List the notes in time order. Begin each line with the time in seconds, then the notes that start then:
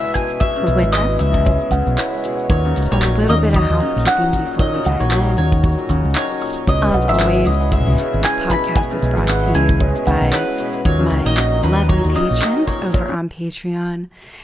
Already playing: C#3 E3 G#3 C#4 E4 B4 E5
0.04 G#3, shaker
0.14 B2 G#5, kick, open hi-hat, shaker
0.30 shaker
0.40 B2 E5, kick, shaker
0.56 C#3, shaker
0.67 B1 G#3, open hi-hat, shaker
0.82 G#1 E3, shaker
0.92 G#3 D#5 C#6, clap, shaker
1.08 B2, shaker
1.19 C#2 C#3 E5, open hi-hat, shaker
1.34 E3, kick, shaker
1.46 G#3 C#5, kick, shaker
1.60 B2, shaker
1.71 C#2 C#3 F#5, kick, open hi-hat, shaker
1.86 B1, shaker
1.98 E3 C#5, clap, shaker
2.13 G#3
2.24 B2, open hi-hat, shaker
2.39 shaker
2.50 D#2 A#2 F#3 D#4 A#4 C#5, kick, shaker
2.65 C#3, shaker
2.76 C#2 F#3, open hi-hat, shaker
2.82 shaker
2.85 shaker
2.91 A#1 D#3 C#5, shaker
3.02 F#3, clap, shaker
3.17 A#2, shaker
3.28 D#2 C#3 D#5, open hi-hat, shaker
3.43 D#3, shaker
3.54 F#3 D#5, kick, shaker
3.70 D#2 A#2, shaker
3.80 C#3, open hi-hat
3.96 A#1, shaker
3.98 shaker
4.00 shaker
4.04 D#3 F#5 C#6, clap, shaker
4.22 F#3, shaker
4.33 A#2, kick, shaker
4.48 shaker
4.54 shaker
4.59 A#2 C#5 D#5, kick, shaker
4.67 shaker
4.74 C#3, shaker
4.85 C#2 F#3 F#5, shaker
4.92 open hi-hat
5.00 A#1 D#3 C#5, shaker
5.11 F#3 C#5, clap, shaker
5.26 A#2, shaker
5.37 D#2 C#3 C#5, open hi-hat
5.52 D#3, kick, shaker
5.63 F#3, kick, shaker
5.68 shaker
5.72 shaker
5.78 A#2, shaker
5.89 D#2 C#3 C#6, kick, open hi-hat, shaker
6.04 C#2, shaker
6.10 shaker
6.15 D#3 C#5, clap, shaker
6.23 shaker
6.30 F#3, shaker
6.41 A#2 C#6, open hi-hat, shaker
6.45 shaker
6.49 shaker
6.53 shaker
6.57 shaker
6.67 C#2 B2 G#3 E4 B4 C#5 D#5, kick, shaker
6.81 C#3, shaker
6.93 B1 G#3 F#5, open hi-hat, shaker
7.01 shaker
7.08 G#1 E3 E5, shaker
7.14 shaker
7.19 G#3 C#5, clap, shaker
7.34 B2, shaker
7.46 C#2 C#3 D#5, open hi-hat, shaker
7.60 E3
7.72 G#3 E5, kick, shaker
7.86 C#2 B2, shaker
7.98 C#3, open hi-hat, shaker
8.13 G#1, shaker
8.24 E3 G#5, clap, shaker
8.39 G#3, shaker
8.50 B2 B5, kick, open hi-hat, shaker
8.65 shaker
8.76 B2 G#5, kick, shaker
8.91 C#3, shaker
9.02 B1 G#3, open hi-hat, shaker
9.17 G#1 E3, shaker
9.28 G#3 F#5 C#6, clap, shaker
9.43 B2, shaker
9.55 C#2 C#3 G#5, open hi-hat, shaker
9.69 E3, kick, shaker
9.80 G#3 C#5, kick
9.95 B2, shaker
10.06 C#2 C#3 F#5, kick, open hi-hat, shaker
10.21 B1, shaker
10.33 E3 B4 C#5, clap, shaker
10.48 G#3, shaker
10.50 shaker
10.53 shaker
10.56 open hi-hat, shaker
10.59 B2, shaker
10.73 shaker
10.85 D#2 A#2 F#3 C#4 D#4 A#4 C#5, kick, shaker
10.99 C#3
11.05 shaker
11.11 C#2 F#3, open hi-hat
11.25 A#1 D#3 D#5, shaker
11.37 F#3, clap, shaker
11.52 A#2, shaker
11.63 D#2 C#3 B4, open hi-hat, shaker
11.78 D#3, shaker
11.89 F#3 C#5, kick
12.04 D#2 A#2, shaker
12.15 C#3 D#5, open hi-hat, shaker
12.30 A#1, shaker
12.41 D#3 C#6, clap, shaker
12.56 F#3, shaker
12.67 A#2 C#5, kick, open hi-hat, shaker
12.83 shaker
12.86 shaker
12.91 A#2 C#5, kick, shaker
12.95 shaker
13.08 C#3